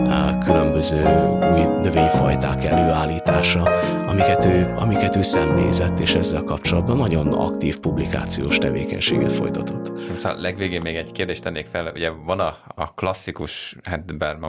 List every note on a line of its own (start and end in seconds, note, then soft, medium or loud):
0.00 0.39 B1 medium
0.00 0.39 D#3 medium
0.00 0.47 C#5 medium
0.00 0.48 D#5 medium
0.00 0.44 G#5 loud
0.46 0.85 G#3 medium
0.46 0.85 B3 soft
0.46 0.85 C#4 medium
0.46 0.86 D#4 medium
0.46 1.04 C#5 medium
0.46 1.55 D#5 medium
0.46 1.05 G#5 medium
1.02 1.51 F#1 medium
1.02 1.40 G#4 medium
1.02 1.40 C#5 medium
1.02 1.41 F5 loud
1.42 2.11 G#4 medium
1.42 2.11 C#5 medium
1.42 1.93 F5 loud
1.58 1.97 G#3 medium
1.58 1.97 B3 soft
1.58 1.97 C#4 medium
1.58 1.98 D#4 medium
1.96 2.71 A#4 medium
1.96 2.71 D#5 medium
1.96 2.71 F#5 loud
2.14 2.63 C2 medium
2.14 2.62 C3 medium
2.70 3.09 A#3 medium
2.70 3.09 C4 soft
2.70 3.09 D#4 medium
2.70 3.23 A#4 medium
2.70 3.23 D#5 medium
2.70 3.29 F#5 medium
3.26 3.74 F2 medium
3.26 3.64 A4 medium
3.26 3.64 C5 medium
3.26 3.36 D#5 medium
3.66 4.35 A4 medium
3.66 4.35 C5 medium
3.66 4.22 D#5 loud
3.82 4.21 F3 medium
3.82 4.21 A3 soft
3.82 4.21 D#4 medium
4.20 5.28 G#4 medium
4.20 5.28 C#5 medium
4.20 4.94 F5 loud
4.38 4.87 A#1 medium
4.38 4.87 A#2 medium
4.93 5.33 G#3 medium
4.93 5.33 A#3 soft
4.93 5.31 C#4 medium
4.93 5.33 F5 medium
5.32 6.08 C#4 medium
5.32 8.45 F4 medium
5.32 8.45 A#4 medium
5.50 6.00 F1 medium
5.50 6.00 F2 medium
6.09 6.49 G#3 medium
6.09 6.49 A#3 medium
6.09 6.49 C#4 medium
6.65 7.17 F1 medium
7.25 7.68 G#3 medium
7.25 7.68 A#3 soft
7.25 7.68 C#4 medium
7.86 8.40 F1 medium
8.50 8.94 G#3 medium
8.50 8.94 A#3 medium
8.50 8.94 C#4 medium
9.07 12.41 A#2 medium
9.07 12.45 F3 medium
9.15 12.49 G#3 medium
9.15 12.53 C#4 medium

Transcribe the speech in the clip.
különböző új növényfajták előállítása, amiket ő, amiket ő szemlézett, és ezzel kapcsolatban nagyon aktív publikációs tevékenységet folytatott. A legvégén még egy kérdést tennék fel, ugye van a, a klasszikus, hát bár ma